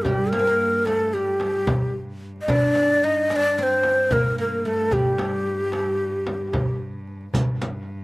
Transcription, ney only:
0.02 G4
0.30 A#4
0.86 A4
1.14 G4
2.42 D#5
2.50 D5
3.04 D#5
3.32 D5 D#5
3.58 D5
3.63 C5
4.13 A#4
4.40 A#4
4.67 A4
4.93 G4

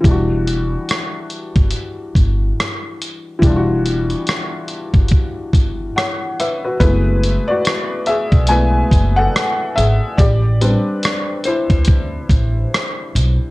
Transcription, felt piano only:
0.01 E3 G3
0.08 D4 F#4
3.39 E3 G3
3.46 D4 F4
3.56 F#4
5.96 C#5 F#5
6.40 B4 E5
6.65 F#4 B4
6.80 G#3 A3 B3 E4 B4
7.48 F#4 D5
8.07 G#4 E5
8.49 G#3 A3 B3 E4 B4 G#5
9.16 A4 F#5
9.76 G#4 E5
10.18 G4 D5
10.61 G3 C4 D4 B4
11.45 E4 C5

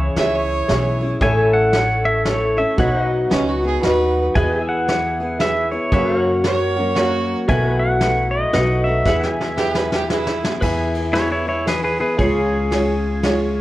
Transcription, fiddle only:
0.18 E5
0.35 C#5
3.30 C#4
3.49 F#4
3.66 G#4
3.82 B4
6.45 C#5
6.96 F#4
9.57 G4
9.76 B4
9.93 G4
10.10 E4

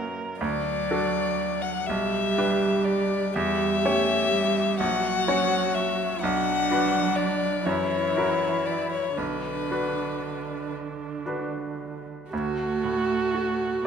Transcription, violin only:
0.40 D5
1.61 F#5
1.86 E5
2.84 D5
3.34 E5
4.79 F#5
5.74 E5
6.21 F#5
7.16 D5
7.66 C#5
8.65 D5
8.92 C#5
9.17 B4
12.32 A4

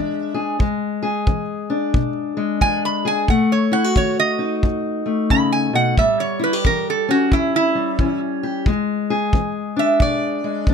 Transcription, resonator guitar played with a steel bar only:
Already playing: E5
2.62 G#5
2.85 B5
3.07 G#5
3.30 F#5
3.52 C#5
3.73 F#5
3.97 C#5
4.20 D#5
5.31 B5
5.52 G#5
5.75 F#5
5.99 E5
6.20 C#5
6.44 B4
6.66 A#4
6.90 A4
7.11 F#4
7.33 E4
7.56 E4
9.79 E5
10.02 D5

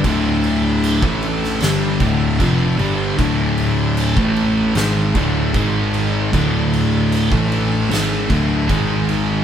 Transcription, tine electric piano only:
0.04 D2
1.02 A1
1.61 G1
2.00 D2
2.39 F1
2.78 G1
3.18 D2
4.16 A1
4.75 G#1
5.15 D2
5.54 G#1
6.34 D2
7.31 A1
7.91 G#1
8.30 D2
8.69 G#1

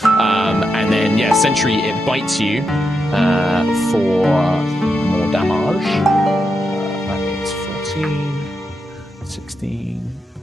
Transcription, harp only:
Already playing: D#4 G4
0.03 A2
0.45 E3
0.88 C#4
1.30 E4
2.21 C#4
2.68 D3
3.17 A#3
3.68 A#4
4.24 D3
4.81 A3
5.42 F#4
5.84 G2
5.92 D3
6.01 G3
6.09 D4
6.18 A#4
6.26 D5

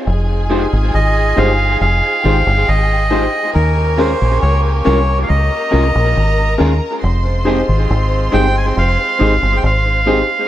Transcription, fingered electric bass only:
0.07 F1
0.73 G#1
0.94 G#1
1.38 G1
1.81 F1
2.25 G#1
2.47 G1
2.68 G#1
3.55 D#2
4.22 A#1
4.43 C#2
4.87 C2
5.30 C#2
5.73 C2
5.95 A#1
6.17 G#1
6.60 D#2
7.03 F1
7.69 G#1
7.90 G#1
8.34 G1
8.77 F1
9.21 G#1
9.43 G1
9.64 G#1

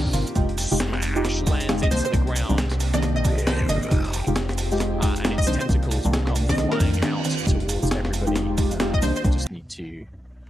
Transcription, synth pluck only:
1.83 D#5
1.91 C5
2.05 C5
2.94 D#5
3.16 D#5
3.47 C5
3.69 D#5
5.38 D#5
5.47 C5
5.61 C5
6.49 D#5
6.72 A#4
8.94 D#5
9.03 C5
9.16 C5

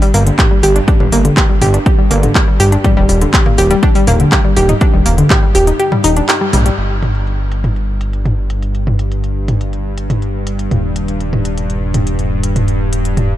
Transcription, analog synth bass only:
0.14 G1
0.63 G1
1.00 G1
1.12 G1
1.62 G1
2.11 G1
2.60 G1
2.97 D#1
3.09 D#1
3.58 D#1
4.07 D#1
4.57 D#1
4.94 D#1
5.06 D#1
5.55 D#1
6.04 D#1
6.53 A#1
6.78 G1
10.71 D#1

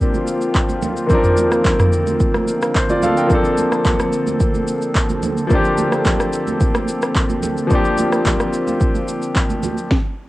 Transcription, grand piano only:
Already playing: F3 A#3 C4 D4 G4
1.07 D#3 A#3 C4
1.13 F3 D4 A#4
2.76 C5
2.90 F4 D5
3.03 A4 F5
3.18 A#4 G5
3.27 F3 A#3
3.31 C4 D4 A4
5.47 F3 A#3 C4
5.53 D4 G4
7.67 F3 A#3 C4
7.73 D4 G4

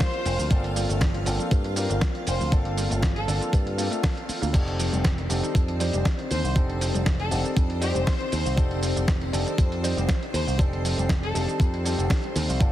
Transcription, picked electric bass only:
0.26 F1
0.39 D2
0.51 G1
0.89 G1
1.26 G1
1.52 G2
1.90 G1
2.27 F1
2.41 D2
2.52 G1
2.91 G1
3.28 G1
3.53 G2
4.29 muted picked electric bass stroke
4.42 D2
4.54 F1
4.93 F1
5.30 F1
5.55 F2
5.94 F1
6.31 D#2
6.44 C2
6.95 F1
7.31 F1
7.57 F2
7.95 F1
8.32 D#2
8.46 C2
8.58 F1
8.96 F1
9.33 F1
9.58 F2
9.97 F1
10.34 D#2
10.47 C2
10.98 F1
11.35 F1
11.60 F2
11.98 F1
12.36 D#2
12.49 C2
12.61 G1

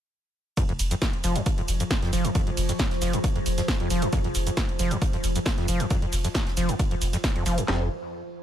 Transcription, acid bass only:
0.57 F2
0.69 F2
0.91 F2
1.24 F3
1.36 D#2
1.58 F2
1.80 F2
2.02 F2
2.13 F3
2.24 D#2
2.35 F2
2.47 F2
2.69 F2
3.02 F3
3.13 D#2
3.36 F2
3.58 F2
3.80 F2
3.90 F3
4.02 D#2
4.13 F2
4.24 F2
4.47 F2
4.79 F3
4.91 D#2
5.13 F2
5.36 F2
5.58 F2
5.68 F3
5.80 D#2
5.91 F2
6.02 F2
6.24 F2
6.57 F3
6.69 D#2
6.91 F2
7.13 F2
7.36 F2
7.46 F3
7.58 D#2
7.68 F2

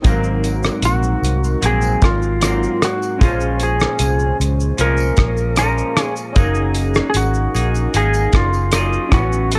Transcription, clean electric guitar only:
0.04 G#2 F#3 A#3 C4
1.61 G#2 F#3 A#3 C4
2.41 G#2 F#3 A#3 C4
3.19 A#2 F3 G#3 C#4
4.77 A#2 F3 G#3 C#4
5.56 A#2 F3 G#3 C#4
6.36 F#3 A#3 D#4 G#4
7.55 A#3 D#4 G#4
7.95 F#3 A#3 D#4 G#4
8.72 F#3 A#3 D#4 G#4
9.12 A2 F#3 B3 C#4

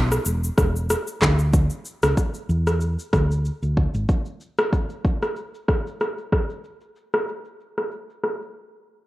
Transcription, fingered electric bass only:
Already playing: B1
0.26 E1
0.58 E1
1.22 D2
2.03 C#2
2.49 E2
3.13 D2
3.63 D2
3.94 G#1

